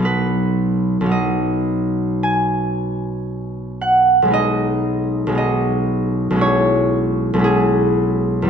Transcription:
<<
  \new Staff \with { instrumentName = "Harp" } { \time 4/4 \key b \major \tempo 4 = 57 b'4 dis''4 gis''4. fis''8 | dis''4 dis''4 cis''4 gis'4 | }
  \new Staff \with { instrumentName = "Harp" } { \time 4/4 \key b \major <b,, fis b dis'>4 <b,, fis b dis'>2. | <b,, gis b dis'>4 <b,, gis b dis'>4 <b,, gis cis' e'>4 <b,, gis cis' e'>4 | }
>>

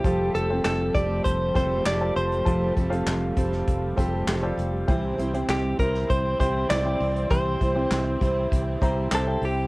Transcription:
<<
  \new Staff \with { instrumentName = "Clean electric guitar" } { \time 4/4 \key f \major \tempo 4 = 99 g'8 a'8 a'8 d''8 c''8 c''8 d''8 c''8~ | c''8 r2. r8 | r4 g'8 bes'8 c''8 c''8 d''4 | c''2 r4 a'8 g'8 | }
  \new Staff \with { instrumentName = "Grand piano" } { \time 4/4 \key f \major <f' a' c'' g''>8. <f' a' c'' g''>4. r16 <f' a' c'' g''>8. <f' a' c'' a''>8. | <f' a' c'' a''>8. <f' a' c'' f''>4. r16 <f' a' c'' g''>8. <f' a' c'' d''>8. | <e' g' c'' g''>8. <e' g' c'' g''>4. r16 <e' g' c'' g''>8. <e' g' c'' g''>8. | <e' g' c'' g''>8. <e' g' c'' g''>4. r16 <e' g' c'' bes''>8. <e' g' c'' g''>8. | }
  \new Staff \with { instrumentName = "Grand piano" } { \clef bass \time 4/4 \key f \major r1 | r1 | c4. r2 r8 | c4. r2 r8 | }
  \new Staff \with { instrumentName = "Steel-string acoustic guitar" } { \time 4/4 \key f \major <f g c' g' a'>8 <g c' g' a'>16 <c' g' a'>8. <g c' g' a'>4 <g c' g' a'>8 <g c' g' a'>4 | <f g c' g' a'>8 <g c' g' a'>16 <c' g' a'>8. <g c' g' a'>4 <g c' g' a'>8 <g c' g' a'>4 | <c e g c' e' c''>8 <g c' e' c''>16 <g c' e' c''>8. <g c' e' c''>4 <g c' e' c''>8 <g c' e' c''>4 | <c e g c' e' c''>8 <g c' e' c''>16 <g c' e' c''>8. <g c' e' c''>4 <g c' e' c''>8 <g c' e' c''>4 | }
  \new Staff \with { instrumentName = "String section" } { \clef bass \time 4/4 \key f \major << { <f a>1~ | <f a>1 | <e c'>1~ | <e c'>1 | } \\ { g1~ | g1~ | g1~ | g1 | } >> }
  \new Staff \with { instrumentName = "Fretless electric bass" } { \clef bass \time 4/4 \key f \major f,,8 f,,8 f,,8 f,,8 f,,8 f,,8 f,,8 f,,8 | f,,8 f,,8 f,,8 f,,8 f,,8 f,,8 f,,8 f,,8 | c,8 c,8 c,8 c,8 c,8 c,8 c,8 c,8 | c,8 c,8 c,8 c,8 c,8 c,8 c,8 c,8 | }
  \new DrumStaff \with { instrumentName = "Drums" } \drummode { \time 4/4 <hh bd>8 hh8 <hc hh sn>8 <hh bd>8 <hh bd>8 <hh bd>8 <hc hh sn>8 hh16 hh16 | <hh bd>8 <hh bd>16 hh16 <hc hh sn>8 <hh bd>16 sn16 <hh bd>8 <hh bd>8 <hc hh sn>8 hh8 | <hh bd>8 hh16 hh16 <hc hh sn>8 <hh bd>16 sn16 <hh bd>8 <hh bd>8 <hc hh sn>8 hho16 hh16 | <hh bd>8 <hh bd>8 <hc hh sn>8 <hh bd>8 <hh bd>8 <hh bd>8 <hc hh sn>8 hho8 | }
>>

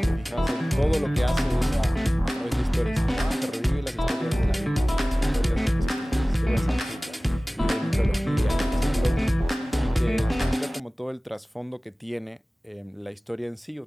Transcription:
<<
  \new Staff \with { instrumentName = "Clean electric guitar" } { \clef bass \time 4/4 \key e \minor \tempo 4 = 133 e16 r8 e'8 e16 g8. d16 r16 e'8. d16 r16 | e16 a16 e16 r8. d16 r16 e16 a16 e16 b16 r4 | e16 r8 e'8 e16 g8. d16 r16 e'8. d16 r16 | e16 a16 e16 r8. d16 r16 e16 a16 e16 b16 r4 |
e16 r8 e'8 e16 g8. d16 r16 e'8. d16 r16 | e16 a16 e16 r8. d16 r16 e16 a16 e16 b16 r4 | }
  \new Staff \with { instrumentName = "Detuned saw bass" } { \clef bass \time 4/4 \key e \minor e,,16 r8 e,,16 r8 b,,16 e,,16 r8 b,,16 e,,8 e,,8 e,,16 | e,,16 r8 e,,16 r8 b,,16 e,,16 r8 a,,16 e,,16 e,,16 r8. | e,,16 r8 e,,16 r8 b,,16 e,,16 r8 b,,16 e,,8 e,,8 e,,16 | e,,16 r8 e,,16 r8 b,,16 e,,16 r16 b,,8. r4 |
e,,16 r8 e,,16 r8 b,,16 e,,16 r8 b,,16 e,,8 e,,8 e,,16 | e,,16 r8 e,,16 r8 b,,16 e,,16 r8 a,,16 e,,16 e,,16 r8. | }
  \new DrumStaff \with { instrumentName = "Drums" } \drummode { \time 4/4 <hh bd>8 hh8 <hc hh sn>8 <hh bd>16 bd16 hh8 <hh bd>16 hh16 <hc hh sn>16 hh16 <hh sn>16 hh16 | <hh bd>16 sn16 <hh bd>8 <hc hh sn>8 <hh sn>8 <hh bd>8 <hh bd>16 sn16 <hc hh sn>16 <hh sn>16 hh16 hh16 | <hh bd>8 hh8 <hc hh sn>8 <hh bd>16 bd16 hh8 <hh bd>16 hh16 <hc hh sn>16 hh16 <hh sn>16 hh16 | <hh bd>16 sn16 <hh bd>8 <hc hh sn>8 <hh sn>8 <hh bd>8 <hh bd>16 sn16 <hc hho>16 hh16 hh16 hh16 |
<hh bd>8 hh8 <hc hh sn>8 <hh bd>16 bd16 hh8 <hh bd>16 hh16 <hc hh sn>16 hh16 <hh sn>16 hh16 | <hh bd>16 sn16 <hh bd>8 <hc hh sn>8 <hh sn>8 <hh bd>8 <hh bd>16 sn16 <hc hh sn>16 <hh sn>16 hh16 hh16 | }
>>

